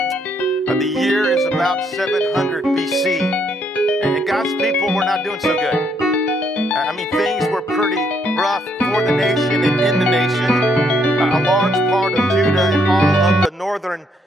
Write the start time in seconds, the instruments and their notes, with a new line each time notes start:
0.00 clean electric guitar F#5
0.12 clean electric guitar C5
0.25 clean electric guitar G4
0.39 marimba F#4, clean electric guitar C5
0.68 cello C3, marimba D#4, clean electric guitar G4
0.95 cello C4, marimba C4
1.10 clean electric guitar G4
1.24 marimba C5, clean electric guitar C5
1.37 clean electric guitar D5
1.51 cello D#3, clean electric guitar C5
1.65 clean electric guitar F#5
1.78 clean electric guitar C5
1.93 clean electric guitar G4
2.07 marimba G#4, clean electric guitar B4
2.21 clean electric guitar D#5
2.35 cello C#3, marimba F#4, clean electric guitar G#4
2.64 marimba C#4, cello C#4
2.78 clean electric guitar G#4
2.92 clean electric guitar B4, marimba C#5
3.06 clean electric guitar C#5
3.20 cello F#3, clean electric guitar B4
3.33 clean electric guitar F#5
3.48 clean electric guitar B4
3.62 clean electric guitar G#4
3.76 marimba G#4, clean electric guitar B4
3.88 clean electric guitar D#5
4.03 cello C#3, marimba F#4, clean electric guitar G#4
4.31 marimba C#4, cello C#4
4.45 clean electric guitar G#4
4.59 clean electric guitar B4, marimba C#5
4.74 clean electric guitar C#5
4.87 cello F#3, clean electric guitar B4
5.02 clean electric guitar F#5
5.16 clean electric guitar B4
5.30 clean electric guitar G#4
5.44 cello D#4, marimba B4, clean electric guitar B4
5.58 clean electric guitar F#5
5.72 cello D#3, marimba A4, clean electric guitar A4
5.99 marimba D#4, cello F#4
6.14 clean electric guitar A4
6.28 clean electric guitar B4, marimba F#5
6.42 clean electric guitar D#5
6.56 cello A3, clean electric guitar B4
6.71 clean electric guitar A5
6.84 clean electric guitar B4
6.98 clean electric guitar A4
7.12 cello D#4, marimba B4, clean electric guitar B4
7.26 clean electric guitar F#5
7.40 cello D#3, marimba A4, clean electric guitar A4
7.68 marimba D#4, cello F#4
7.83 clean electric guitar A4
7.96 clean electric guitar B4, marimba F#5
8.11 clean electric guitar D#5
8.24 cello A3, clean electric guitar B4
8.38 clean electric guitar A5
8.53 clean electric guitar B4
8.67 clean electric guitar A4
8.80 cello B2 B3, oboe D4, clean electric guitar B4
8.94 marimba A4, clean electric guitar E5
9.08 cello D3, clean electric guitar A4
9.22 marimba F#4, clean electric guitar E5
9.36 cello D4, clean electric guitar D5
9.50 marimba D4, clean electric guitar A4
9.65 cello D3, clean electric guitar B4
9.78 marimba D5, clean electric guitar D5
9.92 cello F#3, clean electric guitar B4
10.06 marimba F#4, clean electric guitar F#5
10.20 clean electric guitar B4
10.34 clean electric guitar A4
10.48 cello B3, clean electric guitar B4
10.62 marimba A4, clean electric guitar E5
10.76 cello D3, clean electric guitar A4
10.90 marimba F#4, clean electric guitar E5
11.04 cello D4, clean electric guitar D5
11.18 marimba D4, clean electric guitar A4
11.31 cello D3, clean electric guitar B4
11.45 clean electric guitar D5, marimba D5
11.60 cello F#3, clean electric guitar B4
11.74 marimba F#4, clean electric guitar F#5
11.88 clean electric guitar B4
12.02 clean electric guitar A4
12.16 cello G2 B3, oboe F#4, clean electric guitar B4
12.30 marimba G4, clean electric guitar E5
12.43 cello D3, clean electric guitar G4
12.58 marimba F#4, clean electric guitar E5
12.72 cello D4, clean electric guitar D5
12.85 marimba D4, clean electric guitar G4
13.00 cello D3, clean electric guitar B4
13.14 clean electric guitar D5, marimba D5
13.28 cello F#3, clean electric guitar B4
13.42 clean electric guitar F#5